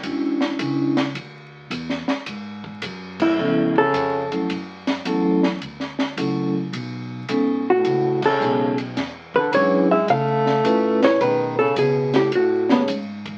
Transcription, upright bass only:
X:1
M:4/4
L:1/8
Q:"Swing" 1/4=108
K:Emix
V:1 name="Upright bass" clef=bass
E,,2 C,,2 D,,2 E,, z | G,,2 F,,2 C,,2 ^E,,2 | F,,2 E,,2 D,,2 C,,2 | B,,,2 A,,,2 C,,2 B,,,2 |
E,,2 G,,2 C,2 A,,2 | B,,2 C,2 A,,2 G,,2 |]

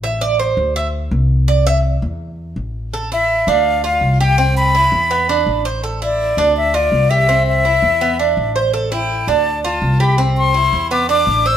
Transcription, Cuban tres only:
X:1
M:4/4
L:1/8
Q:1/4=166
K:Am
V:1 name="Cuban tres"
e d c2 e z3 | d e z6 | A E2 D2 F2 G | C2 E2 B, D2 c |
A E2 D2 F2 G | C2 E2 B, D2 c | A E2 D2 F2 G | C2 E2 B, D2 c |]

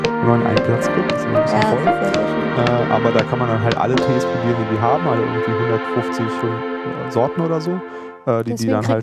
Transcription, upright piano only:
X:1
M:4/4
L:1/8
Q:1/4=115
K:Fmix
V:1 name="Upright piano"
[B,B]2 [Cc] [Dd] [Dd] [Ee]2 [Ff] | [Ee]6 z [CFAc]- | [CFAc]8- | [CFAc]8 |]
V:2 name="Upright piano" clef=bass
z2 [F,G,d]4- [F,G,d] [E,B,D] | z6 z F,,- | F,,8- | F,,8 |]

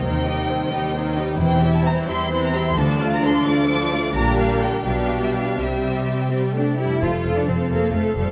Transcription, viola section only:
X:1
M:6/8
L:1/8
Q:3/8=87
K:Cdor
V:1 name="Viola section"
[E,C] [G,E] [E,C] [G,E] [E,C] [G,E] | [K:F] [E,C] [G,E] [E,C] [G,E] [E,C] [G,E] | [F,D] [A,F] [F,D] [A,F] [F,D] [A,F] | [G,D]3 [G,D]3 |
[G,C]3 G, A, G, | A A A A A A |]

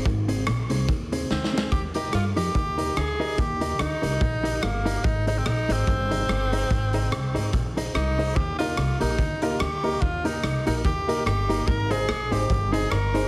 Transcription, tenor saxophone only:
X:1
M:4/4
L:1/16
Q:"Swing" 1/4=145
K:Eb
V:1 name="Tenor saxophone"
z12 C4 | G2 G2 F2 G6 A4 | G4 E8 B,4 | E2 E C E2 C8- C2- |
C8- C z3 E4 | G2 F4 E4 F2 G4 | F2 E4 E2 G4 G4 | B2 A4 G4 A2 B4 |]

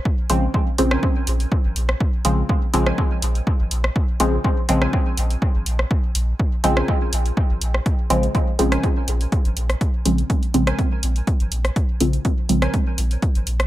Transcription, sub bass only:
X:1
M:4/4
L:1/16
Q:1/4=123
K:Bbm
V:1 name="Sub bass" clef=bass
z2 B,,, z3 B,,, z3 B,,, z2 A,,, B,,, z | z2 B,,, z3 B,,, z3 B,,, z2 A,,, B,,, z | z2 B,,, z3 B,,, z3 B,,, z2 A,,, B,,, z | z2 B,,, z3 B,,, z3 B,,, z2 A,,, B,,, z |
z2 B,,, z3 B,,, z3 B,,, z2 A,,, B,,, z | z2 B,,, z3 B,,, z3 B,,, z2 A,,, B,,, z | z2 B,,, z3 B,,, z3 B,,, z2 A,,, B,,, z |]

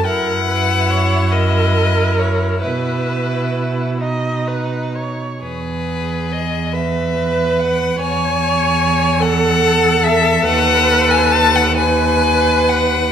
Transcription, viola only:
X:1
M:6/8
L:1/8
Q:3/8=46
K:E
V:1 name="Viola"
^A B c A3 | B3 d B c | z3 B3 | c3 A3 |
B3 B3 |]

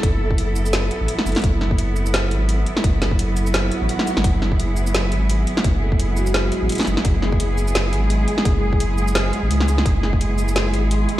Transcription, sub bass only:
X:1
M:4/4
L:1/16
Q:"Swing 16ths" 1/4=171
K:F#m
V:1 name="Sub bass" clef=bass
F,,,8- F,,,2 z A,,, z2 F,,, z | F,,,8- F,,,2 G,,,4 z2 | F,,,8- F,,,2 z A,,, z3 G,,, | F,,,8- F,,,2 G,,,4 z2 |
F,,,8- F,,,2 z A,,, z2 F,,, z | F,,,8- F,,,2 G,,,4 z2 | F,,,8- F,,,2 z A,,, C,,4 | F,,,8- F,,,2 G,,,4 z2 |]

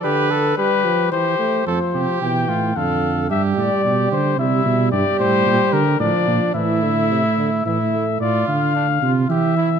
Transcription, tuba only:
X:1
M:3/4
L:1/8
Q:1/4=110
K:F
V:1 name="Tuba" clef=bass
z6 | F,, C, =B,, A,, F,,2 | G,, A,, =B,, D, C, B,, | [K:Dm] G,, A,, B,, D, A,, B,, |
A,,4 A,,2 | A,, D,2 C, E,2 |]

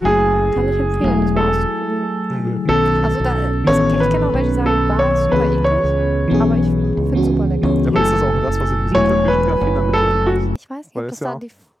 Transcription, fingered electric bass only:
X:1
M:4/4
L:1/16
Q:"Swing 16ths" 1/4=91
K:F#dor
V:1 name="Fingered electric bass" clef=bass
F,,,3 F,,,3 E,,,4 z6 | B,,,3 B,,,3 A,,,4 B,,,6 | C,,3 C,,3 B,,,4 C,,4 C,, z | F,,,3 F,,,3 E,,,4 F,,,6 |]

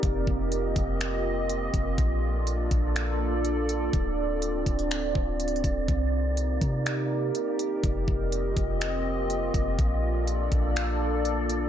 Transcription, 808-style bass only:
X:1
M:4/4
L:1/8
Q:1/4=123
K:Fmix
V:1 name="808-style bass" clef=bass
F,,, F,,,2 F,,,4 F,,, | B,,,3 B,,,4- B,,, | D,,,3 D,,,2 D,,,2 D,,, | C,,3 C,3 z2 |
F,,, F,,,2 F,,,4 F,,, | B,,,3 B,,,4- B,,, |]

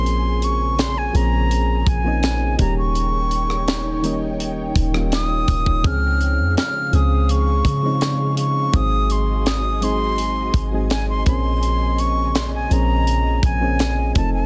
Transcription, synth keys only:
X:1
M:4/4
L:1/16
Q:1/4=83
K:Bbm
V:1 name="Synth keys"
[F,B,CDA]4 z2 [F,B,CDA]4 z [F,B,CDE]3 [E,=G,B,D=G]2- | [E,=G,B,D=G]4 z2 [E,G,B,DE]4 z [E,G,B,DF]4 z | [F,A,CDA]4- [F,A,CDA] z [F,A,CDA]4 z [F,A,CDE]4 z | [G,A,CEA]4- [G,A,CEA] z [G,A,CEA]4 z [G,A,CEA]3 [F,B,CDA]2- |
[F,B,CDA]4 z2 [F,B,CDA]4 z [F,B,CDA]3 [F,=A,CE=A]2 |]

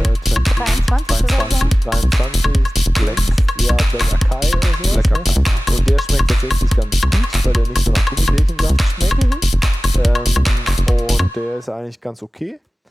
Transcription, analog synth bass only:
X:1
M:4/4
L:1/16
Q:1/4=144
K:Gblyd
V:1 name="Analog synth bass" clef=bass
z2 F,,, C,, z2 F,,, F,,, z2 F,,, F,,, z2 F,,, F,,, | z2 F,,, C,, z2 F,,, F,,, z2 F,,, F,,, z2 F,,, F,,, | z2 F,,, C,, z2 F,,, F,,, z2 F,,, F,,, z2 F,,, F,,, | z2 G,,, D,, z2 G,,, G,,, z2 G,,, G,,, z2 G,,, G,,, |
z2 G,,, D,, z2 G,,, G,,, z2 G,,, G,,, z2 G,,, G,,, | z2 G,,, D,, z2 G,,, G,,, z2 G,,, G,,, z2 G,,, G,,, | z2 G,,, D,, z2 G,,, G,,, z2 G,,, G,, z4 |]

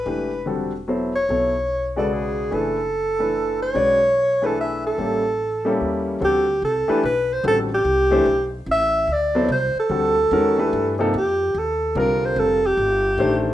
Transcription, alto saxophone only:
X:1
M:3/4
L:1/8
Q:"Swing" 1/4=146
K:Bphr
V:1 name="Alto saxophone"
B2 z3 ^c- | ^c3 A ^G2 | A4- A ^c- | ^c3 A e A- |
A4 z2 | [K:Fmix] G2 A2 =B c | A G4 z | =e2 d2 c A- |
A4- A z | G2 A2 B c | A G4 z |]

